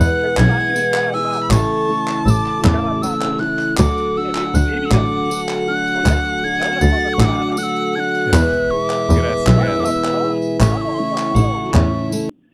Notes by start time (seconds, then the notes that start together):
Already playing: B2 E3 G#3 E4 G#4
0.00 B3 E4 G#4 B4 F#5 F#6, tambourine
0.37 B1 E3 B3 E4 G#4 B4 G#6, clap, tambourine
0.74 B3 E4 G#4 B4, tambourine
0.94 clap, tambourine
1.12 E4 G#4 B4 G#5 E6
1.33 tambourine
1.43 B5
1.50 A1 A2 C#3 E3 A3 C#4 E4 A4 A5 C#6, clap, tambourine
1.88 A3 C#4 E4 A4
2.08 clap
2.25 A1 A3 C#4 E4 A4 E6, tambourine
2.30 D6
2.46 clap
2.64 E2 A2 E3 A3 C#4 E4 A4 E6, clap
2.68 D6
3.02 A3 C#4 E4 A4 E6, tambourine
3.21 clap, tambourine
3.39 A3 C#4 E4 A4 F#6, clap
3.59 clap, tambourine
3.77 D2 D3 F#3 A3 D4 F#4 A4 F#5 D6, clap, tambourine
3.98 tambourine
4.16 D4 F#4 A4 E6
4.35 clap, tambourine
4.53 D2 A3 D4 F#4 A4 F#6, tambourine
4.85 E6
4.91 A1 D3 A3 D4 F#4 A4 D6, clap, tambourine
5.30 A3 D4 F#4 A4, tambourine
5.49 clap, tambourine
5.67 D4 F#4 A4 F#6
5.87 tambourine
6.05 D2 D3 A3 D4 F#4 A4, clap, tambourine
6.25 tambourine
6.43 D4 F#4 A4 G#6
6.62 clap, tambourine
6.81 D2 A3 D4 F#4 A4 A6, tambourine
7.14 C#6
7.19 A1 D3 A3 D4 F#4 A4 E6, clap, tambourine
7.25 D6
7.51 D6
7.57 A3 D4 F#4 A4 F#6, tambourine
7.63 E6
7.76 tambourine
7.95 D4 F#4 A4 G#6
8.00 F#6
8.15 tambourine
8.33 E2 B2 E3 G#3 B3 E4 G#4 B4 E5, clap, tambourine
8.53 tambourine
8.71 E4 G#4 B4 C#6
8.85 D6
8.90 clap, tambourine
9.09 E2 B3 E4 G#4 B4, tambourine
9.46 B1 E3 B3 E4 G#4 B4 E6, clap, tambourine
9.63 F#6
9.68 E6
9.80 D6
9.85 B3 E4 G#4 B4 E6, tambourine
10.04 clap, tambourine
10.23 E4 G#4 B4
10.42 tambourine
10.60 A1 A2 C#3 E3 A3 C#4 E4 A4 C#5 E5 C#6, clap, tambourine
10.77 E6
10.81 C#6
10.94 C#5 C6
10.98 A3 C#4 E4 C#6
11.18 clap, tambourine
11.35 A1 A3 C#4 E4 C#5 F#5, tambourine
11.74 E2 A2 E3 A3 C#4 E4 C#5 E5, clap
12.12 A3 C#4 E4 C#5, tambourine